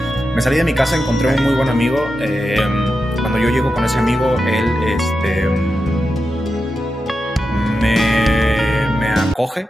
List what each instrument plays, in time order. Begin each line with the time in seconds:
Already playing: fingered electric bass A#1, analog synth pad C#3 B3 C#4 D#4, twelve-string acoustic guitar C#4 D#4, pedal steel guitar C#5
0.16 fingered electric bass B1
0.46 twelve-string acoustic guitar C#4
0.60 fingered electric bass B1
0.77 twelve-string acoustic guitar C#4, pedal steel guitar B4
0.92 twelve-string acoustic guitar D#4
1.06 fingered electric bass A#1, twelve-string acoustic guitar C#4
1.37 twelve-string acoustic guitar D#4, pedal steel guitar A#4
1.66 twelve-string acoustic guitar A#4
1.97 twelve-string acoustic guitar C#4
2.26 twelve-string acoustic guitar D#4
2.55 fingered electric bass B1, twelve-string acoustic guitar B2, analog synth pad D#3 A3 F#4, pedal steel guitar D#5
2.86 twelve-string acoustic guitar A3
3.01 fingered electric bass B1
3.16 twelve-string acoustic guitar D#4, pedal steel guitar B4
3.46 fingered electric bass C#2, twelve-string acoustic guitar A3
3.76 fingered electric bass B1, twelve-string acoustic guitar D#4, pedal steel guitar A4
4.07 twelve-string acoustic guitar A4
4.36 fingered electric bass F#2, twelve-string acoustic guitar A3, pedal steel guitar B4
4.66 fingered electric bass D#2, twelve-string acoustic guitar D#4
4.95 fingered electric bass E2, analog synth pad C#3 G#3 E4
4.99 pedal steel guitar C#5
5.26 twelve-string acoustic guitar B3
5.41 fingered electric bass E2
5.56 twelve-string acoustic guitar C#4
5.86 fingered electric bass D#2, twelve-string acoustic guitar B3
6.16 twelve-string acoustic guitar C#4
6.46 twelve-string acoustic guitar G#4
6.76 twelve-string acoustic guitar B3
7.06 twelve-string acoustic guitar C#4, pedal steel guitar C#5
7.35 fingered electric bass B1, analog synth pad C#4 D#4, pedal steel guitar B4, kick, floor tom
7.66 twelve-string acoustic guitar C#4
7.81 fingered electric bass B1, floor tom
7.96 twelve-string acoustic guitar D#4, pedal steel guitar G#4, snare
8.26 fingered electric bass C#2, twelve-string acoustic guitar C#4, kick
8.42 floor tom
8.56 fingered electric bass B1, twelve-string acoustic guitar D#4, pedal steel guitar A#4
9.16 fingered electric bass F#2, twelve-string acoustic guitar C#4, snare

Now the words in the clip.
Me salí de mi casa, encontré un muy buen amigo. Em, cuando yo llego con ese amigo, él, este... Mm, me, me acoge